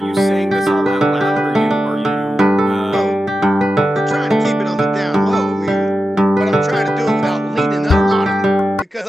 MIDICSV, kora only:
0, 0, Header, 1, 2, 480
1, 0, Start_track
1, 0, Key_signature, 1, "major"
1, 0, Tempo, 689655
1, 1666, Time_signature, 4, 2, 24, 8
1, 6139, End_track
2, 0, Start_track
2, 0, Title_t, "Kora"
2, 0, Program_c, 0, 46
2, 0, Note_on_c, 0, 43, 71
2, 0, Note_on_c, 0, 57, 72
2, 0, Note_on_c, 0, 62, 61
2, 0, Note_on_c, 0, 69, 49
2, 0, Note_on_c, 0, 71, 61
2, 117, Note_on_c, 0, 55, 66
2, 357, Note_on_c, 0, 67, 57
2, 440, Note_off_c, 0, 62, 0
2, 455, Note_off_c, 0, 43, 0
2, 464, Note_on_c, 0, 43, 72
2, 549, Note_off_c, 0, 57, 0
2, 596, Note_off_c, 0, 71, 0
2, 598, Note_on_c, 0, 71, 58
2, 703, Note_on_c, 0, 50, 74
2, 741, Note_off_c, 0, 43, 0
2, 741, Note_off_c, 0, 55, 0
2, 796, Note_off_c, 0, 69, 0
2, 836, Note_off_c, 0, 67, 0
2, 839, Note_on_c, 0, 67, 61
2, 946, Note_off_c, 0, 71, 0
2, 949, Note_on_c, 0, 71, 60
2, 1079, Note_on_c, 0, 57, 68
2, 1187, Note_on_c, 0, 62, 63
2, 1417, Note_off_c, 0, 50, 0
2, 1426, Note_on_c, 0, 50, 71
2, 1662, Note_off_c, 0, 71, 0
2, 1663, Note_on_c, 0, 43, 82
2, 1665, Note_on_c, 0, 71, 66
2, 1700, Note_off_c, 0, 50, 0
2, 1798, Note_on_c, 0, 69, 55
2, 1822, Note_off_c, 0, 67, 0
2, 2039, Note_on_c, 0, 55, 67
2, 2278, Note_on_c, 0, 67, 58
2, 2355, Note_off_c, 0, 62, 0
2, 2374, Note_off_c, 0, 43, 0
2, 2383, Note_on_c, 0, 43, 73
2, 2469, Note_off_c, 0, 57, 0
2, 2509, Note_off_c, 0, 71, 0
2, 2512, Note_on_c, 0, 71, 59
2, 2623, Note_on_c, 0, 50, 77
2, 2660, Note_off_c, 0, 43, 0
2, 2660, Note_off_c, 0, 55, 0
2, 2716, Note_off_c, 0, 69, 0
2, 2752, Note_off_c, 0, 67, 0
2, 2755, Note_on_c, 0, 67, 58
2, 2856, Note_off_c, 0, 71, 0
2, 2858, Note_on_c, 0, 71, 59
2, 2996, Note_on_c, 0, 57, 74
2, 3094, Note_on_c, 0, 62, 61
2, 3324, Note_off_c, 0, 50, 0
2, 3332, Note_on_c, 0, 50, 71
2, 3579, Note_on_c, 0, 43, 79
2, 3620, Note_off_c, 0, 50, 0
2, 3709, Note_on_c, 0, 69, 57
2, 3714, Note_off_c, 0, 71, 0
2, 3738, Note_off_c, 0, 67, 0
2, 3951, Note_on_c, 0, 55, 65
2, 4263, Note_off_c, 0, 62, 0
2, 4288, Note_off_c, 0, 43, 0
2, 4296, Note_on_c, 0, 43, 71
2, 4386, Note_off_c, 0, 57, 0
2, 4431, Note_on_c, 0, 71, 55
2, 4544, Note_on_c, 0, 50, 72
2, 4579, Note_off_c, 0, 43, 0
2, 4579, Note_off_c, 0, 55, 0
2, 4626, Note_off_c, 0, 69, 0
2, 4681, Note_on_c, 0, 67, 59
2, 4783, Note_off_c, 0, 71, 0
2, 4786, Note_on_c, 0, 71, 53
2, 4922, Note_on_c, 0, 57, 66
2, 5030, Note_on_c, 0, 62, 60
2, 5264, Note_off_c, 0, 50, 0
2, 5272, Note_on_c, 0, 50, 70
2, 5506, Note_on_c, 0, 43, 82
2, 5507, Note_off_c, 0, 67, 0
2, 5509, Note_on_c, 0, 67, 66
2, 5538, Note_off_c, 0, 50, 0
2, 5641, Note_off_c, 0, 71, 0
2, 5644, Note_on_c, 0, 69, 54
2, 5745, Note_off_c, 0, 67, 0
2, 5748, Note_on_c, 0, 67, 66
2, 5873, Note_on_c, 0, 55, 74
2, 6115, Note_on_c, 0, 71, 61
2, 6139, Note_off_c, 0, 43, 0
2, 6139, Note_off_c, 0, 55, 0
2, 6139, Note_off_c, 0, 57, 0
2, 6139, Note_off_c, 0, 62, 0
2, 6139, Note_off_c, 0, 67, 0
2, 6139, Note_off_c, 0, 69, 0
2, 6139, Note_off_c, 0, 71, 0
2, 6139, End_track
0, 0, End_of_file